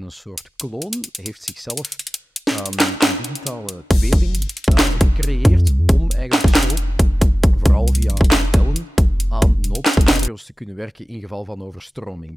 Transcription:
0.38 closed hi-hat
0.60 closed hi-hat
0.82 closed hi-hat
0.93 closed hi-hat
1.04 closed hi-hat
1.15 closed hi-hat
1.26 closed hi-hat
1.48 closed hi-hat
1.70 closed hi-hat
1.77 closed hi-hat
1.85 closed hi-hat
1.92 closed hi-hat
1.99 closed hi-hat
2.07 closed hi-hat
2.14 closed hi-hat
2.36 closed hi-hat
2.47 snare
2.58 closed hi-hat
2.66 closed hi-hat
2.73 closed hi-hat
2.80 snare, clap, closed hi-hat
3.02 snare, clap, closed hi-hat
3.24 closed hi-hat
3.35 closed hi-hat
3.47 closed hi-hat
3.69 closed hi-hat
3.91 F1, kick, closed hi-hat, crash
4.13 F1, kick, closed hi-hat
4.35 G1, closed hi-hat
4.42 closed hi-hat
4.49 closed hi-hat
4.57 closed hi-hat
4.64 F1, kick, closed hi-hat
4.71 closed hi-hat
4.78 snare, clap, closed hi-hat
4.90 D#1
5.01 F1, kick, closed hi-hat
5.23 closed hi-hat
5.45 F2, kick, closed hi-hat
5.67 C2, closed hi-hat
5.78 F2
5.89 F1, kick, closed hi-hat
6.11 closed hi-hat
6.33 snare, clap, closed hi-hat
6.41 F1, kick, closed hi-hat
6.48 closed hi-hat
6.55 snare, clap, closed hi-hat
6.63 closed hi-hat
6.70 closed hi-hat
6.77 closed hi-hat
6.99 F1, kick, closed hi-hat
7.21 F1, kick, closed hi-hat
7.43 F1, kick, closed hi-hat
7.66 C2, kick, closed hi-hat
7.88 closed hi-hat
7.95 closed hi-hat
8.02 closed hi-hat
8.10 G#1, closed hi-hat
8.17 F1, kick, closed hi-hat
8.24 closed hi-hat
8.31 snare, clap, closed hi-hat
8.54 F1, kick, closed hi-hat
8.76 closed hi-hat
8.98 F1, kick, closed hi-hat
9.20 closed hi-hat
9.42 F1, kick, closed hi-hat
9.64 D#1, closed hi-hat
9.75 closed hi-hat
9.86 snare, clap, closed hi-hat
9.94 F1, kick, closed hi-hat
10.01 closed hi-hat
10.08 snare, clap, closed hi-hat
10.14 closed hi-hat
10.16 closed hi-hat
10.19 closed hi-hat
10.23 closed hi-hat
10.25 closed hi-hat

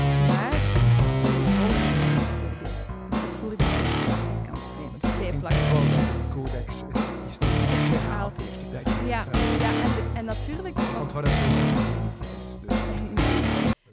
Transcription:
Already playing: C#2 C#3
0.28 muted picked electric bass stroke, muted distorted electric guitar stroke, snare, open hi-hat
0.52 G1 G2, kick
0.75 A#1 A#2, kick, open hi-hat
0.99 C2 C3, kick
1.24 snare, open hi-hat
1.45 G1 G2
1.69 D1 D2 A2 D3, kick, crash
1.93 D2 A2 D3
2.17 D1, snare, open hi-hat
2.64 G1, open hi-hat
2.89 B1
3.12 B1, snare, open hi-hat
3.59 D1 D2 A2 D3, kick, open hi-hat
3.83 D2 A2 D3
4.06 A1, snare, open hi-hat
4.53 B1, open hi-hat
5.03 G1, snare, open hi-hat
5.51 D1 D2 A2 D3, kick, open hi-hat
5.74 D2 A2 D3
5.97 D1, snare, open hi-hat
6.45 G1, open hi-hat
6.69 B1
6.93 B1, snare, open hi-hat
7.42 D1 D2 A2 D3, kick, open hi-hat
7.66 D2 A2 D3
7.89 A1, snare, open hi-hat
8.38 B1, open hi-hat
8.86 G1, snare, open hi-hat
9.34 D1 D2 A2 D3, kick, open hi-hat
9.59 D2 A2 D3
9.82 D1, snare, open hi-hat
10.29 G1, open hi-hat
10.52 B1
10.76 B1, snare, open hi-hat
11.25 D1 D2 A2 D3, kick, open hi-hat
11.49 D2 A2 D3
11.73 A1, snare, open hi-hat
12.21 B1, open hi-hat
12.68 G1, snare, open hi-hat
13.17 D1 D2 A2 D3, kick, open hi-hat
13.43 D2 A2 D3
13.65 D1, snare, open hi-hat

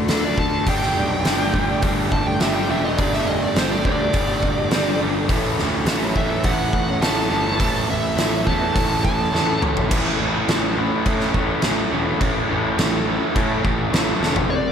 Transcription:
Already playing: D3 A3 D4 F#4
0.08 D2 D3 A3 D4 A4, snare, open hi-hat
0.23 D5, muted steel-string acoustic guitar stroke
0.38 D2 D3 A3 D4 A5, kick
0.66 G1 G2 D3 G3 A3 D4 G4 G5, kick, open hi-hat
0.81 muted steel-string acoustic guitar stroke, snare
0.96 B1 G3 A3 D4 G4
1.24 G1 G2 D3 G3 A3 D4 G4, muted steel-string acoustic guitar stroke, snare, open hi-hat
1.39 G3 A3 D4 G4
1.53 G1 G2 D3 G3 A3 D4 G4, kick
1.68 G3 A3 D4 G4
1.82 G1 G2 D3 G3 A3 D4 G4, muted steel-string acoustic guitar stroke, kick, open hi-hat
2.12 G1 A5, kick
2.26 G3 A3 D4 G4 G5
2.40 G1 G2 D3 G3 A3 D4 G4 E5, snare, open hi-hat
2.55 G5, muted steel-string acoustic guitar stroke
2.68 E1 G2 D3 G3 A3 D4 G4 E5
2.85 D#5
2.98 G1 G2 D3 G3 A3 D4 G4 D5, kick, open hi-hat
3.13 E5, muted steel-string acoustic guitar stroke, snare
3.26 G1 G3 A3 D4 G4 D#5
3.44 D5
3.56 G1 G2 D3 G3 A3 D4 G4 C5, snare, open hi-hat
3.70 G3 A3 D4 G4 D5
3.85 D2 G2 D3 G3 A3 D4 G4 D5, kick
4.00 G3 A3 D4 G4
4.13 G1 G2 D3 G3 A3 D4 G4, muted steel-string acoustic guitar stroke, kick, open hi-hat
4.43 G1, kick
4.58 G3 A3 D4 G4
4.71 G1 G2 D3 G3 A3 D4 G4, snare, open hi-hat
4.87 muted steel-string acoustic guitar stroke
5.00 G1 G2 D3 G3 A3 D4 G4
5.29 A1 A2 E3 A3 C#4 E4, kick, open hi-hat
5.44 muted steel-string acoustic guitar stroke
5.58 D2 E3 B3 C#4 E4, snare
5.86 A1 A2 E3 A3 C#4 E4, muted steel-string acoustic guitar stroke, snare, open hi-hat
6.01 E3 B3 C#4 E4
6.15 A1 A2 E3 A3 C#4 E4 E5, kick
6.30 E3 B3 C#4 E4
6.43 A1 A2 E3 A3 C#4 E4 F#5, muted steel-string acoustic guitar stroke, kick, open hi-hat
6.73 A1, kick
6.88 E3 B3 C#4 E4
7.00 A1 A2 E3 A3 C#4 E4 A5, snare, open hi-hat
7.17 muted steel-string acoustic guitar stroke
7.29 G1 A2 E3 A3 C#4 E4
7.58 A1 A2 E3 A3 C#4 E4, kick, open hi-hat
7.74 muted steel-string acoustic guitar stroke
7.87 A1 E3 B3 C#4 E4 E5
8.16 A1 A2 E3 A3 C#4 E4, muted steel-string acoustic guitar stroke, snare, open hi-hat
8.31 E3 B3 C#4 E4
8.45 E2 A2 E3 A3 C#4 E4 A5, kick
8.60 E3 B3 C#4 E4
8.74 A1 A2 E3 A3 C#4 E4, muted steel-string acoustic guitar stroke, kick, open hi-hat
9.04 A1 A5, kick
9.19 E3 B3 C#4 E4
9.32 A1 A2 E3 A3 C#4 E4, snare
9.48 muted steel-string acoustic guitar stroke
9.61 A1 A2 E3 A3 C#4 E4, mid tom
9.77 floor tom
9.89 A1 A2 E3 A3 C#4 E4, kick, crash
10.18 A1 A2 E3 A3 C#4 E4
10.47 A1 A2 E3 A3 C#4 E4, snare, crash
10.77 A2 E3 A3 C#4 E4
11.06 A2 E3 A3 C#4 E4, kick, crash
11.20 snare
11.34 A1 A2 E3 A3 C#4 E4, kick
11.62 A1 A2 E3 A3 C#4 E4, snare, crash
11.91 E1 A2 E3 A3 C#4 E4
12.19 A1 A2 E3 A3 C#4 E4, kick, crash
12.49 A1 A2 E3 A3 C#4 E4
12.78 A1 A2 E3 A3 C#4 E4, snare, crash
13.06 A2 E3 A3 C#4 E4
13.34 A2 E3 A3 C#4 E4, kick, crash
13.63 A1 A2 E3 A3 C#4 E4, kick
13.92 A1 A2 E3 A3 C#4 E4, snare, crash
14.20 E1 A2 E3 A3 C#4 E4, snare
14.36 floor tom
14.48 C3 G3 C4 D5

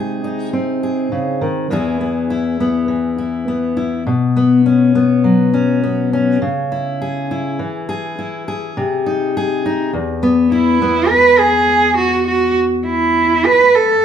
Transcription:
Already playing: C3 G#3 D#4 G#4
0.24 D#4
0.53 C4
0.83 G#4
1.12 C#3
1.41 D#3
1.70 E2 E3 B3 E4 G#4
2.01 B3
2.30 E4
2.60 B3
2.88 E3
3.18 E4
3.48 B3
3.77 E4
4.07 B2
4.37 B3
4.66 C#4
4.95 B3
5.24 F#3
5.54 C#4
5.84 B3
6.13 C#4
6.42 C#3
6.72 E4
7.02 G#4
7.31 E4
7.59 E3
7.89 G#4
8.19 E4
8.48 G#4
8.77 C3
9.06 D#4
9.37 G#4
9.66 D#4
9.93 E2
10.23 B3
10.52 E4
10.82 B3
11.10 B4
11.39 G#4
11.97 F#4
12.28 F#4
12.87 E4
13.45 B4
13.75 A4

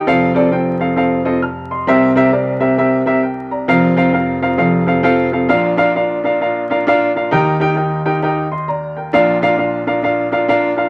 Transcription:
0.07 F1 F2 C4 F4 A4 F5
0.34 C4 F4 A4 D5
0.51 C4 F4 A4 G5
0.80 C4 F4 A4 F5
0.96 C4 F4 A4 F5
1.25 C4 F4 A4 D#5
1.42 A5 F6
1.71 D#5 C6
1.87 C2 C3 C4 G4 A#4 E5
2.15 C4 G4 A#4 E5
2.32 C4 G4 A#4 D5
2.60 C4 G4 A#4 E5
2.78 C4 G4 A#4 E5
3.06 C4 G4 A#4 E5
3.23 A#4 G5
3.51 D5 A#5
3.68 F1 F2 C4 F4 A#4 F5
3.96 C4 F4 A#4 F5
4.13 C4 F4 A#4 F5
4.42 C4 F4 A#4 F5
4.58 F1 F2 C4 F4 A4 F5
4.86 C4 F4 A4 F5
5.03 C4 F4 A4 F5
5.32 C4 F4 A4 F5
5.49 A#1 A#2 D4 F4 A#4 F5
5.77 D4 F4 A#4 F5
5.95 D4 F4 A#4 F5
6.24 D4 F4 A#4 F5
6.41 D4 F4 A#4 F5
6.70 D4 F4 A#4 F5
6.87 D4 F4 A#4 F5
7.15 D4 F4 A#4 F5
7.31 D#2 D#3 D#4 G4 A#4 G5
7.60 D#4 G4 A#4 G5
7.76 D#4 G4 A#4 G5
8.05 D#4 G4 A#4 G5
8.23 D#4 G4 A#4 G5
8.52 D#5 C6
8.68 D5 A#5
8.97 A#4 G5
9.13 A#1 A#2 D4 F4 A#4 F5
9.42 D4 F4 A#4 F5
9.57 D4 F4 A#4 F5
9.87 D4 F4 A#4 F5
10.03 D4 F4 A#4 F5
10.32 D4 F4 A#4 F5
10.48 D4 F4 A#4 F5
10.76 D4 F4 A#4 F5

